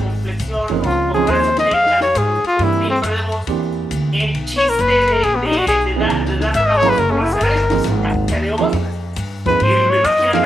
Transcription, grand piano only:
0.69 1.13 F3 medium
0.69 1.14 C4 medium
0.69 1.14 C#4 medium
0.69 1.15 D#4 medium
0.69 1.26 A#4 medium
1.15 1.69 F3 medium
1.15 1.70 C4 medium
1.15 1.70 C#4 medium
1.15 1.70 D#4 medium
1.15 1.70 G#4 medium
2.60 2.86 E3 medium
2.60 2.86 A#3 medium
2.60 2.86 C4 medium
2.60 2.86 D4 medium
2.60 2.86 G4 medium
3.47 4.14 E3 medium
3.47 4.15 A#3 medium
3.47 4.15 C4 medium
3.47 4.15 D4 medium
3.47 4.15 G4 medium
5.96 6.52 E3 medium
5.96 6.52 B3 medium
5.96 6.52 C#4 medium
5.96 6.52 D#4 medium
5.96 6.52 G#4 medium
6.82 6.96 F#3 medium
6.82 6.96 A#3 medium
6.82 6.96 C#4 medium
6.82 6.96 E4 medium
6.82 6.97 G#4 medium
7.71 8.27 F3 medium
7.71 8.27 A#3 medium
7.71 8.27 C4 medium
7.71 8.27 D#4 medium
7.71 8.27 G#4 medium
8.59 8.72 F3 medium
8.59 8.72 A#3 medium
8.59 8.72 C4 medium
8.59 8.73 D#4 medium
8.59 8.73 G#4 medium
9.46 10.02 F3 medium
9.46 10.02 A#3 medium
9.46 10.02 C4 medium
9.46 10.03 D#4 medium
9.46 10.03 G#4 medium
10.33 10.44 F3 medium
10.33 10.44 A#3 medium
10.33 10.44 C4 medium
10.33 10.44 D#4 medium
10.33 10.44 G#4 medium

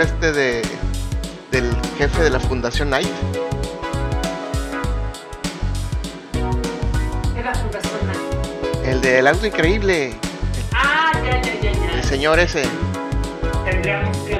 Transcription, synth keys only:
1.54 2.05 B3 loud
1.54 2.05 D#4 medium
1.54 2.05 F#4 medium
1.54 2.06 A#4 loud
2.14 2.44 B3 medium
2.14 2.44 D#4 medium
2.14 2.44 F#4 medium
2.14 2.44 G#4 medium
3.04 3.30 C#4 medium
3.04 3.30 E4 medium
3.04 3.30 G#4 medium
3.04 3.30 B4 medium
3.34 3.72 C#4 loud
3.34 3.72 E4 medium
3.34 3.72 G#4 medium
3.34 3.72 B4 loud
3.83 4.52 C#4 loud
3.83 4.52 E4 medium
3.83 4.53 G#4 medium
3.83 4.53 B4 loud
3.95 4.11 B5 medium
4.13 4.23 F#5 medium
4.25 4.41 E5 medium
4.43 4.81 D#5 medium
4.72 4.84 C#4 loud
4.72 4.84 E4 medium
4.72 4.84 G#4 medium
4.72 4.84 B4 loud
6.34 6.85 B3 loud
6.34 6.85 D#4 medium
6.34 6.85 F#4 medium
6.34 6.86 A#4 loud
6.94 7.24 B3 medium
6.94 7.24 D#4 medium
6.94 7.24 F#4 medium
6.94 7.25 B4 loud
7.84 8.09 C#4 medium
7.84 8.10 E4 medium
7.84 8.10 G#4 medium
7.84 8.10 B4 medium
8.14 8.52 C#4 medium
8.14 8.52 E4 medium
8.14 8.52 G#4 medium
8.14 8.52 C#5 loud
8.62 9.32 C#4 loud
8.62 9.32 E4 loud
8.62 9.32 G#4 medium
8.62 9.33 B4 loud
9.53 9.64 C#4 medium
9.53 9.64 E4 medium
9.53 9.65 G#4 medium
9.53 9.65 B4 loud
11.14 11.65 B3 loud
11.14 11.65 D#4 medium
11.14 11.65 F#4 medium
11.14 11.66 A#4 loud
11.75 12.04 B3 medium
11.75 12.05 D#4 medium
11.75 12.05 F#4 medium
11.75 12.05 G#4 loud
12.64 12.89 C#4 medium
12.64 12.90 E4 medium
12.64 12.90 G#4 medium
12.64 12.90 B4 loud
12.94 13.32 C#4 medium
12.94 13.32 E4 medium
12.94 13.32 G#4 medium
12.94 13.32 B4 loud
13.43 14.12 C#4 loud
13.43 14.12 E4 medium
13.43 14.13 G#4 medium
13.43 14.13 B4 loud
14.32 14.37 C#4 medium
14.32 14.37 E4 medium
14.32 14.37 G#4 medium
14.32 14.37 B4 loud

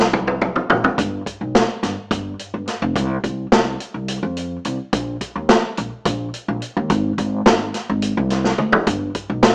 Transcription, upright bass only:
0.00 0.47 C2 medium
0.70 0.81 A#1 medium
0.98 1.20 G1 medium
1.41 1.63 B1 medium
1.83 1.94 G1 medium
2.11 2.33 G1 medium
2.54 2.65 G1 medium
2.82 2.93 F1 medium
2.96 3.17 C2 loud
3.24 3.46 C2 medium
3.52 3.74 C2 medium
3.94 4.16 C2 medium
4.23 4.55 F2 medium
4.65 4.76 C2 medium
4.93 5.15 A#1 medium
5.36 5.57 D#2 medium
5.78 5.89 A#1 medium
6.06 6.27 A#1 medium
6.48 6.59 A#1 medium
6.77 6.87 D#2 medium
6.90 7.12 G#1 loud
7.18 7.40 G#1 medium
7.47 7.69 G#1 medium
7.89 8.11 G#1 medium
8.17 8.50 C2 medium
8.59 8.70 D2 medium
8.87 9.09 G1 medium
9.30 9.51 B1 medium

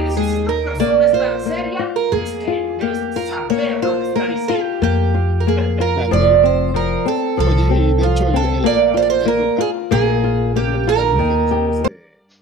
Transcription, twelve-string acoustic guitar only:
0.00 0.13 G4 loud
0.17 0.48 G#4 medium
0.49 0.79 A#4 medium
0.80 1.13 D5 medium
1.14 1.96 C5 medium
1.96 2.13 A#4 medium
2.12 2.81 G#4 medium
2.81 3.16 G4 medium
3.16 3.47 A#4 medium
3.50 3.80 C#5 medium
3.82 4.15 C5 medium
4.16 4.50 A#4 medium
4.48 4.82 G4 medium
4.83 5.43 G4 medium
5.40 5.47 A#4 medium
5.48 5.78 G#4 medium
5.81 6.10 A#4 medium
6.13 6.45 D5 loud
6.46 6.76 C5 medium
6.76 7.05 A#4 medium
7.08 7.39 A4 medium
7.40 8.05 A4 loud
8.03 8.35 F4 medium
8.36 8.66 A4 loud
8.66 8.97 D5 loud
8.97 9.02 C5 loud
9.02 9.09 D5 medium
9.10 9.27 C5 loud
9.28 9.61 A#4 medium
9.61 9.69 G#4 loud
9.92 10.56 G#4 loud
10.56 10.89 G4 medium
10.89 11.84 A#4 loud
11.84 11.88 D5 medium

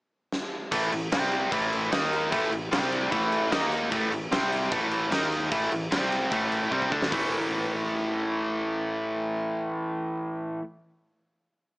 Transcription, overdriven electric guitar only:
0.72 0.91 A2 medium
0.72 0.91 E3 loud
0.72 0.92 A3 loud
0.92 1.08 A2 medium
0.92 1.08 E3 medium
1.12 1.51 C3 medium
1.12 1.52 G3 medium
1.12 1.52 C4 loud
1.52 1.91 A2 medium
1.52 1.91 E3 medium
1.52 1.92 A3 loud
1.91 2.31 D#3 medium
1.91 2.31 A#3 loud
1.91 2.31 D#4 loud
2.31 2.50 A2 loud
2.31 2.50 E3 medium
2.31 2.51 A3 loud
2.51 2.67 A2 medium
2.51 2.68 E3 medium
2.71 3.10 C3 medium
2.71 3.11 G3 loud
2.71 3.11 C4 loud
3.10 3.51 A2 medium
3.10 3.51 E3 loud
3.10 3.51 A3 loud
3.51 3.91 D#3 loud
3.51 3.91 A#3 medium
3.51 3.91 D#4 loud
3.91 4.10 A2 loud
3.91 4.11 E3 loud
3.91 4.11 A3 loud
4.12 4.28 A2 medium
4.12 4.28 E3 medium
4.32 4.71 C3 medium
4.32 4.71 G3 medium
4.32 4.72 C4 loud
4.72 5.11 A2 medium
4.72 5.11 E3 medium
4.72 5.12 A3 loud
5.11 5.50 D#3 loud
5.11 5.51 A#3 loud
5.11 5.51 D#4 loud
5.51 5.70 A2 medium
5.51 5.70 E3 loud
5.51 5.71 A3 loud
5.71 5.88 A2 medium
5.71 5.88 E3 medium
5.91 6.31 C3 medium
5.91 6.31 G3 loud
5.91 6.31 C4 loud
6.31 6.71 A2 medium
6.31 6.71 E3 medium
6.31 6.72 A3 loud
6.71 6.91 C3 medium
6.71 6.91 G3 loud
6.71 6.92 C4 medium
6.91 7.09 D3 medium
6.91 7.11 A3 loud
6.91 7.12 D4 medium
7.10 10.60 A2 medium
7.10 10.62 E3 loud
7.14 10.64 A3 loud

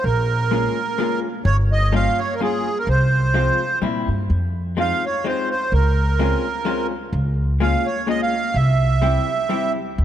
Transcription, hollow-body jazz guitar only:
0.51 0.77 G#3 medium
0.51 0.77 A#3 medium
0.51 0.77 C#4 medium
0.51 0.77 F4 medium
0.98 1.24 G#3 medium
0.98 1.24 A#3 medium
0.98 1.24 C#4 medium
0.98 1.24 F4 medium
1.92 2.18 G3 soft
1.92 2.18 A#3 medium
1.92 2.18 C#4 medium
1.92 2.18 F4 medium
2.40 2.65 G3 soft
2.40 2.66 A#3 soft
2.40 2.66 C#4 soft
2.40 2.66 F4 medium
3.34 3.60 F3 soft
3.34 3.59 G#3 soft
3.34 3.60 C4 soft
3.34 3.60 F4 medium
3.82 4.07 G3 medium
3.82 4.07 A#3 soft
3.82 4.08 C4 medium
3.82 4.08 E4 medium
4.77 5.03 G#3 soft
4.77 5.03 C4 soft
4.77 5.03 D#4 medium
4.77 5.03 F4 medium
5.24 5.50 G#3 soft
5.24 5.50 C4 medium
5.24 5.50 D#4 soft
5.24 5.50 F4 medium
6.19 6.44 G#3 medium
6.19 6.44 C4 medium
6.19 6.45 C#4 medium
6.19 6.45 F4 medium
6.65 6.91 G#3 medium
6.65 6.91 C4 medium
6.65 6.91 C#4 medium
6.65 6.91 F4 medium
7.60 7.85 G#3 medium
7.60 7.85 A#3 soft
7.60 7.86 C#4 soft
7.60 7.86 F4 medium
8.07 8.32 G#3 soft
8.07 8.33 A#3 medium
8.07 8.32 C#4 soft
8.07 8.33 F4 medium
9.02 9.27 G3 medium
9.02 9.28 C4 medium
9.02 9.28 E4 medium
9.02 9.28 G4 medium
9.49 9.75 G3 medium
9.49 9.75 C4 medium
9.49 9.76 E4 medium
9.49 9.76 G4 medium

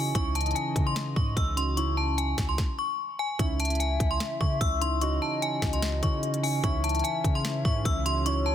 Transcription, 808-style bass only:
0.00 0.13 C#3 loud
0.15 0.54 C#2 loud
0.76 1.15 C#3 loud
1.16 1.36 G#2 loud
1.37 2.34 C#2 loud
2.38 2.57 C#2 loud
3.39 3.98 C#2 loud
4.00 4.20 C#2 loud
4.41 4.60 C#3 loud
4.61 5.19 C#2 loud
5.62 6.01 C#2 loud
6.03 6.61 C#3 loud
6.64 7.03 C#2 loud
7.24 7.63 C#3 loud
7.65 7.84 G#2 loud
7.85 8.54 C#2 loud

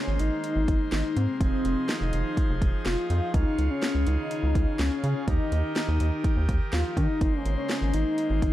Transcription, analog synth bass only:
0.08 0.18 G#1 loud
0.20 0.30 G#1 loud
0.56 0.66 G#1 loud
0.68 0.78 G#1 medium
0.92 1.03 G#1 loud
1.16 1.27 G#2 loud
1.41 1.51 F1 loud
1.65 1.75 F1 loud
2.01 2.11 F1 loud
2.13 2.24 F1 medium
2.49 2.60 F1 loud
2.62 2.72 F1 medium
2.86 2.96 F1 loud
3.10 3.20 F2 loud
3.34 3.44 C#2 loud
3.58 3.69 C#2 medium
3.95 4.05 C#2 medium
4.07 4.17 C#2 loud
4.43 4.53 C#2 loud
4.55 4.66 C#2 medium
4.79 4.90 C#2 loud
5.04 5.14 C#3 medium
5.28 5.38 D#2 loud
5.52 5.62 D#2 loud
5.88 5.99 D#2 loud
6.00 6.11 D#2 loud
6.37 6.47 D#2 medium
6.49 6.59 D#2 medium
6.73 6.83 D#2 loud
6.97 7.07 D#3 medium
7.21 7.32 G#1 loud
7.45 7.56 G#1 loud
7.82 7.92 G#1 loud
7.94 8.04 G#1 loud
8.30 8.40 G#1 loud
8.42 8.52 G#1 medium

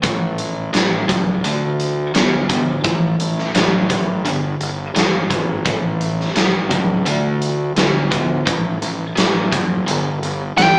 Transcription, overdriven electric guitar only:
0.02 0.66 A2 medium
0.02 0.66 E3 medium
0.73 1.05 A2 medium
0.73 1.05 F#3 medium
1.08 1.40 A2 medium
1.08 1.41 F#3 medium
1.44 2.07 D3 medium
1.44 2.08 A3 medium
2.14 2.46 D3 medium
2.14 2.46 B3 medium
2.49 2.81 D3 medium
2.49 2.81 B3 medium
2.84 3.48 A2 medium
2.84 3.48 E3 medium
3.55 3.87 A2 medium
3.55 3.87 F#3 medium
3.89 4.21 A2 medium
3.89 4.22 F#3 medium
4.25 4.88 G2 medium
4.25 4.89 D3 medium
4.94 5.27 G2 medium
4.94 5.27 E3 medium
5.30 5.62 G2 medium
5.30 5.62 E3 medium
5.65 6.29 A2 medium
5.65 6.29 E3 medium
6.35 6.68 A2 medium
6.35 6.68 F#3 loud
6.70 7.03 A2 medium
6.70 7.03 F#3 medium
7.06 7.69 D3 medium
7.06 7.70 A3 medium
7.76 8.08 D3 medium
7.76 8.08 B3 medium
8.10 8.43 D3 medium
8.10 8.43 B3 medium
8.45 9.09 A2 medium
8.45 9.09 E3 medium
9.16 9.48 A2 medium
9.16 9.48 F#3 medium
9.52 9.83 A2 medium
9.52 9.84 F#3 medium
9.86 10.50 G2 medium
9.86 10.50 D3 medium
10.57 10.78 G2 medium
10.57 10.78 E3 medium

